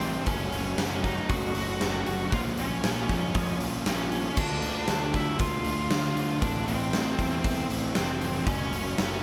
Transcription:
Already playing: picked electric bass A1, distorted electric guitar A2 E3, overdriven electric guitar A3 C4 E4, lead electric guitar C4 C5
0.00 distorted electric guitar A3 C4 E4, open hi-hat
0.26 picked electric bass F#1, distorted electric guitar F#3 A3 C#4 F#4, lead electric guitar C#4 C#5, kick, open hi-hat
0.51 picked electric bass F#1, distorted electric guitar A3 C#4 F#4, open hi-hat
0.77 picked electric bass F#1, distorted electric guitar F#3 A3 C#4 F#4, snare, open hi-hat
1.03 distorted electric guitar A3 C#4 F#4, lead electric guitar D#4 D#5, kick, open hi-hat
1.29 picked electric bass F#1, lead electric guitar F#4 F#5, kick, open hi-hat
1.54 picked electric bass F#1, overdriven electric guitar A3 C#4 F#4, open hi-hat
1.80 picked electric bass F#1, distorted electric guitar F#3 A3 C#4 F#4, snare, open hi-hat
2.06 picked electric bass F#1, distorted electric guitar A3 C#4 F#4, open hi-hat
2.31 picked electric bass A#1, distorted electric guitar A#2 F3 A#3 C#4 F4, lead electric guitar F4 F5, kick, open hi-hat
2.57 picked electric bass A#1, distorted electric guitar A#3 C#4 F4, lead electric guitar C#4 C#5, open hi-hat
2.82 picked electric bass A#1, overdriven electric guitar A#2, distorted electric guitar F3 A#3 C#4 F4, snare, open hi-hat
3.09 picked electric bass F2, distorted electric guitar A#3 C#4 F4, kick, open hi-hat
3.35 picked electric bass F2, kick, open hi-hat
3.60 picked electric bass A#1, overdriven electric guitar A#3 C#4 F4, open hi-hat
3.84 picked electric bass A#1, distorted electric guitar A#2 F3 A#3 C#4 F4, lead electric guitar C#4 C#5, snare, open hi-hat
4.11 distorted electric guitar A#3 C#4 F4, open hi-hat
4.36 picked electric bass D2, distorted electric guitar D3 A3 D4 F4, lead electric guitar D4 D5, kick, crash
4.62 picked electric bass D2, distorted electric guitar A3 D4 F4, open hi-hat
4.88 picked electric bass D2, distorted electric guitar D3 A3 D4 F4, snare, open hi-hat
5.13 distorted electric guitar A3 D4 F4, lead electric guitar E4 E5, kick, open hi-hat
5.39 picked electric bass D2, lead electric guitar F4 F5, kick, open hi-hat
5.64 picked electric bass D2, overdriven electric guitar A3 D4 F4, open hi-hat
5.90 picked electric bass D2, distorted electric guitar D3 A3 D4 F4, snare, open hi-hat
6.15 picked electric bass D2, distorted electric guitar A3 D4 F4, open hi-hat
6.40 picked electric bass A1, distorted electric guitar A2 E3 A3 C4 E4, lead electric guitar D4 D5, kick, open hi-hat
6.66 picked electric bass A1, distorted electric guitar A3 C4 E4, lead electric guitar C4 C5, open hi-hat
6.92 picked electric bass A1, overdriven electric guitar A2, distorted electric guitar E3 A3 C4 E4, snare, open hi-hat
7.17 picked electric bass E2, distorted electric guitar A3 C4 E4, kick, open hi-hat
7.44 picked electric bass E2, kick, open hi-hat
7.69 picked electric bass A1, overdriven electric guitar A3 C4 E4, open hi-hat
7.94 picked electric bass F1, distorted electric guitar A2 E3 A3 C4 E4, lead electric guitar C4 C5, snare, open hi-hat
8.20 distorted electric guitar A3 C4 E4, open hi-hat
8.45 picked electric bass F#1, distorted electric guitar F#2 C#3 F#3 A3 C#4, lead electric guitar C#4 C#5, kick, open hi-hat
8.71 picked electric bass F#1, distorted electric guitar F#3 A3 C#4, open hi-hat
8.97 picked electric bass F#1, overdriven electric guitar F#2, distorted electric guitar C#3 F#3 A3 C#4, snare, open hi-hat

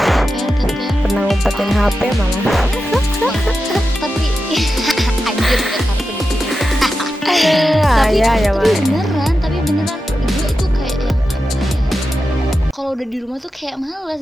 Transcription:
Already playing: supersaw synth G3 C4 C5 D5, riser
0.08 clean electric guitar D4, kick
0.28 closed hi-hat
0.39 shaker
0.49 kick
0.69 clean electric guitar D4, closed hi-hat
0.89 kick
1.10 closed hi-hat
1.30 supersaw synth G3 A#3 D4 A#4, clean electric guitar G4, kick, snare
1.41 shaker
1.51 closed hi-hat, shaker
1.71 kick, snare
1.92 closed hi-hat
2.12 kick, snare
2.32 closed hi-hat, shaker
2.53 kick, snare
2.73 clean electric guitar D4, closed hi-hat
2.94 supersaw synth C4 E4 C5, kick, snare
3.04 shaker
3.14 closed hi-hat, shaker
3.34 clean electric guitar E4, kick, snare
3.55 closed hi-hat
3.65 shaker
3.75 kick, snare
3.96 clean electric guitar G4, closed hi-hat
4.16 kick, snare
4.36 closed hi-hat
4.57 supersaw synth A3 F4 C5, clean electric guitar A4, kick, snare
4.67 shaker
4.77 snare, closed hi-hat, shaker
4.98 kick, snare
5.18 snare, closed hi-hat
5.38 kick, snare
5.59 snare, closed hi-hat, shaker
5.79 kick, snare
6.00 clean electric guitar F4, snare, closed hi-hat
6.20 supersaw synth G3 C4 D4, kick, snare
6.30 snare, shaker
6.40 snare, closed hi-hat, shaker
6.51 snare
6.61 clean electric guitar D4, kick, snare
6.71 snare
6.81 snare, closed hi-hat
6.92 snare, shaker
7.22 clean electric guitar D4
7.43 high tom
7.53 high tom
7.73 mid tom
7.83 wobble bass G1, supersaw synth A#3 D4 G4 D5, kick, crash
8.04 closed hi-hat
8.24 shaker
8.35 snare
8.45 kick, closed hi-hat
8.65 wobble bass G2, snare
8.75 shaker
8.85 closed hi-hat
9.26 wobble bass A#1, kick, closed hi-hat
9.47 wobble bass D2
9.67 wobble bass G2, closed hi-hat
9.87 shaker
10.08 wobble bass G1, closed hi-hat
10.18 wobble bass G1
10.28 snare
10.39 wobble bass G1, shaker
10.49 kick, closed hi-hat
10.59 kick, shaker
10.69 wobble bass F1
10.89 closed hi-hat
11.10 wobble bass C2, supersaw synth C4 D#4, kick
11.30 closed hi-hat
11.51 shaker
11.61 snare
11.71 kick, closed hi-hat
11.92 wobble bass C2, snare
12.02 shaker
12.12 closed hi-hat
12.53 wobble bass D#2, kick, closed hi-hat

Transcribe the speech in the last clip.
HP yang ya. Pernah ngumpetin Parah. HP malah. Parah. Tapi anjir buka kartu di sini loh. Ah, tapi ya, ya, tapi beneran tapi beneran gue itu kayak yang apa ya kalau udah di rumah tuh kayak males.